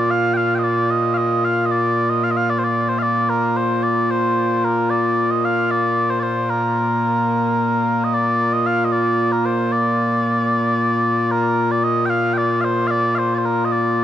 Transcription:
0.00 14.03 A#2 medium
0.00 14.03 A#3 medium
0.00 14.03 F4 medium
0.00 0.11 D5 medium
0.11 0.34 F5 loud
0.34 0.55 F5 loud
0.34 0.37 G5 loud
0.55 0.64 D#5 medium
0.55 0.59 G5 medium
0.64 0.90 D5 loud
0.90 1.14 D#5 loud
1.14 1.45 D#5 medium
1.14 1.17 F5 medium
1.45 1.66 F5 medium
1.66 1.71 D#5 medium
1.71 2.09 D5 loud
2.09 2.24 D#5 medium
2.24 2.31 F5 loud
2.31 2.37 D#5 medium
2.37 2.50 F5 loud
2.50 2.59 D5 loud
2.59 2.64 C5 medium
2.64 2.89 D5 medium
2.89 2.99 C5 medium
2.99 3.29 D5 loud
2.99 3.02 F5 loud
3.29 3.57 A#4 medium
3.57 3.83 C5 medium
3.83 4.11 D5 loud
4.11 4.64 C5 medium
4.64 4.90 A#4 medium
4.90 5.30 D5 loud
5.30 5.45 D#5 medium
5.45 5.71 F5 loud
5.71 6.10 D5 loud
6.10 6.20 C5 medium
6.20 6.50 C5 medium
6.20 6.23 D5 medium
6.50 8.04 A#4 medium
8.04 8.14 D#5 medium
8.14 8.53 D5 loud
8.53 8.66 D#5 medium
8.66 8.85 F5 loud
8.85 8.92 D#5 medium
8.92 9.32 D5 loud
9.32 9.46 A#4 medium
9.46 9.72 C5 medium
9.72 11.31 D5 loud
11.31 11.71 A#4 loud
11.71 11.84 D5 loud
11.84 12.06 D#5 loud
12.06 12.10 G5 loud
12.10 12.34 F5 loud
12.34 12.38 G5 loud
12.38 12.61 D5 loud
12.61 12.87 C5 loud
12.61 12.64 F5 loud
12.87 13.15 D5 loud
12.87 12.91 F5 loud
13.15 13.35 C5 medium
13.15 13.18 F5 medium
13.35 13.45 C5 medium
13.35 13.38 D5 medium
13.45 13.65 A#4 loud
13.65 13.72 D#5 medium
13.72 14.03 D5 loud

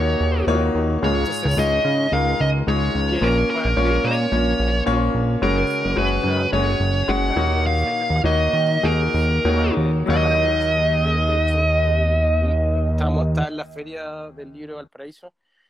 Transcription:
0.00 0.16 D#2 loud
0.00 1.05 A#2 medium
0.00 0.48 A#3 medium
0.00 0.48 D#4 medium
0.00 0.54 F#4 medium
0.00 1.05 G#4 medium
0.00 0.45 C#5 medium
0.00 0.48 C#5 medium
0.20 0.43 D#2 medium
0.47 0.70 D#2 loud
0.47 0.88 A#3 medium
0.47 0.89 D#4 medium
0.47 0.55 F4 medium
0.47 0.89 C#5 loud
0.54 0.92 F#4 medium
0.75 0.98 D#2 loud
1.02 1.25 C#2 loud
1.02 1.81 G#2 medium
1.02 1.43 G#3 medium
1.02 1.43 D#4 medium
1.02 1.43 F4 medium
1.02 1.43 C#5 medium
1.02 1.59 C#5 loud
1.45 1.55 C#2 loud
1.57 1.80 C#2 loud
1.57 1.98 G#3 medium
1.57 1.98 D#4 medium
1.57 1.98 F4 medium
1.57 1.99 C#5 medium
1.57 2.15 D#5 medium
1.85 2.07 C#3 loud
2.12 2.35 C#2 loud
2.12 2.53 G#3 medium
2.12 2.53 D#4 medium
2.12 2.53 F4 medium
2.12 2.53 A#4 medium
2.12 2.38 F5 loud
2.40 2.63 C#2 loud
2.40 2.48 D#5 loud
2.67 2.90 C#2 loud
2.67 3.08 G#3 medium
2.67 3.08 D#4 medium
2.67 3.08 F4 medium
2.67 3.08 C#5 medium
2.67 3.24 C#5 medium
2.95 3.17 C#2 medium
3.21 3.44 A#1 loud
3.21 3.62 A#3 medium
3.21 3.63 C#4 medium
3.21 3.63 F4 medium
3.21 3.49 A#4 loud
3.21 3.63 C#5 medium
3.50 4.06 A#4 medium
3.65 3.75 A#1 medium
3.77 3.99 A#1 loud
3.77 4.17 A#3 medium
3.77 4.17 C#4 medium
3.77 4.18 F4 medium
3.77 4.18 C#5 medium
4.04 4.27 A#2 loud
4.04 4.83 C#5 medium
4.32 4.54 A#1 loud
4.32 4.72 A#3 medium
4.32 4.72 C#4 medium
4.32 4.73 F4 medium
4.32 4.73 C#5 medium
4.59 4.82 A#1 medium
4.86 5.10 A#1 loud
4.86 5.27 A#3 medium
4.86 5.27 C#4 medium
4.86 5.27 F4 medium
4.86 5.27 C#5 loud
5.14 5.37 A#1 loud
5.42 5.64 F#1 loud
5.42 6.20 C#3 medium
5.42 5.82 G#3 medium
5.42 5.82 C#4 medium
5.42 5.82 F#4 medium
5.42 5.98 A#4 loud
5.42 5.82 C#5 medium
5.85 5.95 F#1 medium
5.96 6.19 F#1 loud
5.96 6.37 G#3 medium
5.96 6.37 C#4 medium
5.96 6.37 F#4 medium
5.96 6.49 B4 medium
5.96 6.38 C#5 medium
6.24 6.47 F#2 loud
6.52 6.75 F#1 loud
6.52 6.94 G#3 medium
6.52 6.94 C#4 medium
6.52 6.94 F#4 medium
6.52 6.94 C#5 medium
6.52 7.10 C#5 loud
6.80 7.03 F#1 medium
7.08 7.32 F#1 loud
7.08 7.37 G#3 medium
7.08 7.37 C#4 medium
7.08 7.35 F#4 medium
7.08 7.35 C#5 medium
7.08 7.66 F#5 loud
7.36 7.84 D#2 loud
7.36 8.20 A#2 medium
7.36 8.07 A#3 medium
7.36 8.07 D#4 medium
7.36 8.08 F#4 medium
7.36 8.08 C#5 medium
7.66 8.20 F5 loud
8.10 8.21 D#2 medium
8.24 8.48 D#2 loud
8.24 8.68 A#3 medium
8.24 8.68 D#4 medium
8.24 8.68 F#4 medium
8.24 8.68 C#5 medium
8.24 8.86 D#5 loud
8.53 8.78 D#3 loud
8.83 9.09 D#2 loud
8.83 9.29 A#3 medium
8.83 9.29 D#4 medium
8.83 9.29 F#4 medium
8.83 9.29 G#4 medium
8.83 9.73 A#4 medium
9.14 9.40 D#2 medium
9.45 9.71 D#2 loud
9.45 9.92 A#3 medium
9.45 9.92 D#4 medium
9.45 9.92 F#4 medium
9.45 9.92 C#5 medium
9.77 10.03 D#2 medium
10.06 13.62 D#2 medium
10.06 13.43 D#2 loud
10.06 13.61 F#3 medium
10.06 13.62 D#4 medium
10.06 13.44 D#5 medium
10.10 13.65 C#5 medium

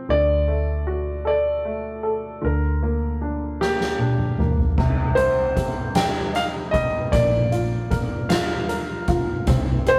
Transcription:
0.00 0.11 F3 soft
0.00 0.11 C4 soft
0.09 2.40 D2 medium
0.09 2.39 D3 medium
0.09 1.26 D5 medium
0.48 1.63 A3 soft
0.87 2.39 F#4 soft
1.25 2.02 A4 soft
1.25 2.48 D5 medium
1.65 2.41 A3 soft
2.03 2.42 A4 soft
2.41 4.74 D2 medium
2.41 4.73 D3 medium
2.41 3.18 A#4 medium
2.83 3.59 A#3 soft
3.22 3.99 D4 soft
3.61 4.38 A#3 soft
3.61 4.45 G4 medium
3.61 snare soft
3.81 snare soft
3.99 4.76 D4 soft
3.99 high tom medium
4.19 mid tom medium
4.38 4.77 A#3 soft
4.38 mid tom medium
4.58 floor tom medium
4.77 7.09 C2 medium
4.77 7.09 C3 soft
4.77 kick medium
4.77 crash medium
5.15 5.94 G3 soft
5.15 5.90 C5 medium
5.15 closed hi-hat soft
5.56 7.09 G4 soft
5.56 kick medium
5.56 closed hi-hat soft
5.95 6.71 G3 soft
5.95 6.04 G5 medium
5.95 snare medium
5.95 closed hi-hat medium
6.33 7.10 D#4 soft
6.33 6.44 F5 medium
6.33 snare soft
6.33 closed hi-hat soft
6.71 7.11 G3 soft
6.71 7.13 D#5 medium
6.71 kick medium
6.71 closed hi-hat soft
7.12 9.44 A#1 medium
7.12 9.44 A#3 soft
7.12 8.26 D5 medium
7.12 kick medium
7.12 closed hi-hat medium
7.52 8.28 F4 soft
7.52 closed hi-hat soft
7.90 8.67 A#4 soft
7.90 kick medium
7.90 closed hi-hat soft
8.29 9.07 F4 soft
8.29 9.14 F5 medium
8.29 snare medium
8.29 closed hi-hat medium
8.69 9.45 A#4 soft
8.69 closed hi-hat soft
9.08 9.47 F4 soft
9.08 kick medium
9.08 closed hi-hat soft
9.47 9.99 C2 medium
9.47 9.99 C4 medium
9.47 kick loud
9.47 closed hi-hat medium
9.86 9.99 G4 soft
9.86 9.99 C5 medium
9.86 closed hi-hat soft

